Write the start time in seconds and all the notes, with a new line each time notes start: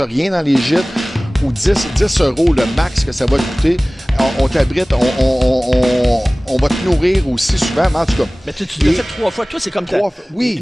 0.55 snare
0.76 snare
0.96 snare
1.16 mid tom
1.35 kick, closed hi-hat
1.56 closed hi-hat
1.66 kick
1.75 snare, closed hi-hat
1.96 kick, open hi-hat
2.17 kick, closed hi-hat
2.37 closed hi-hat
2.47 kick
2.58 snare, closed hi-hat
2.78 kick, open hi-hat
2.98 kick, closed hi-hat
3.18 closed hi-hat
3.28 kick, snare
3.38 snare, closed hi-hat
3.58 kick, closed hi-hat
3.79 kick, closed hi-hat
3.99 closed hi-hat
4.09 kick
4.19 snare, closed hi-hat
4.40 kick, open hi-hat
4.51 snare
4.60 kick, closed hi-hat
4.80 closed hi-hat
4.90 kick, snare
5.01 snare, closed hi-hat
5.21 kick, open hi-hat
5.41 kick, closed hi-hat
5.62 closed hi-hat
5.73 kick
5.83 snare, closed hi-hat
6.04 kick, open hi-hat
6.25 kick, closed hi-hat
6.48 closed hi-hat
6.59 kick
6.70 snare, closed hi-hat
6.92 kick, closed hi-hat
7.15 kick, closed hi-hat
7.38 closed hi-hat
7.49 kick, snare
7.61 snare, closed hi-hat
7.85 kick, open hi-hat
8.08 kick, snare
8.81 kick, crash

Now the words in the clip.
rien dans les gîtes, ou 10, 10 euros le max que ça va te coûter. On, on t'abrite, on, on, va te nourrir aussi souvent, mais en tout cas. Mais tu, tu l'as fait trois fois. Toi, c'est comme Trois fois, oui.